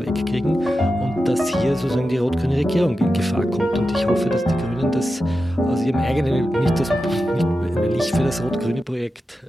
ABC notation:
X:1
M:4/4
L:1/8
Q:"Swing" 1/4=163
K:Bbmix
V:1 name="Grand piano"
z3 _d f2 z e | _d2 =B4 z2 | z3 B2 _d d c- | c z6 z |
z3 B2 d2 B- | B z c d3 z2 |]
V:2 name="Grand piano" clef=bass
_D,,2 [F,C_DE] z A,,,2 [F,CDE] z | =B,,,2 [=A,=B,D] z =E,,2 [^F,^G,D=E] z | [_G,,B,]2 [_G,A,B,F] z _D,,2 [G,A,B,F] z | B,,,2 [A,B,CD] z F,,,2 [A,B,CD] z |
E,,2 [F,G,DE] z B,,,2 [F,G,DE] z | F,,2 [F,A,E] z B,,,2 [A,B,D] z |]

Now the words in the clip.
wegkriegen und dass hier sozusagen die rot-grüne Regierung in Gefahr kommt. Und ich hoffe, dass die Grünen das aus ihrem eigenen, nicht, das, nicht weil ich für das rot-grüne Projekt